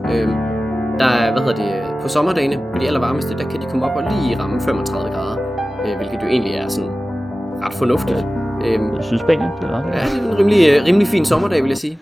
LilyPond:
<<
  \new Staff \with { instrumentName = "Grand piano" } { \time 9/8 \key bes \lydian \tempo 4. = 46 r4 r16 f''8 r2 r8 f''16 | r4. r16 g''8 r2 r16 | r4. r16 g''8 r2 r16 | }
  \new Staff \with { instrumentName = "Grand piano" } { \time 9/8 \key bes \lydian d,16 a,16 a16 f'16 c''8 a'16 f''16 a'16 c''16 f'16 a,16 f,16 c16 a16 g'16 c''8 | c,16 g,16 b16 g'16 d''16 e''16 b'8 b'16 d''16 g'16 g,16 b16 g,16 b16 g,16 b16 g,16 | c,16 g,16 bes16 g'16 c''16 d''16 bes'8 bes'16 c''16 g'16 g,16 bes16 g,16 bes16 g,16 bes16 g,16 | }
>>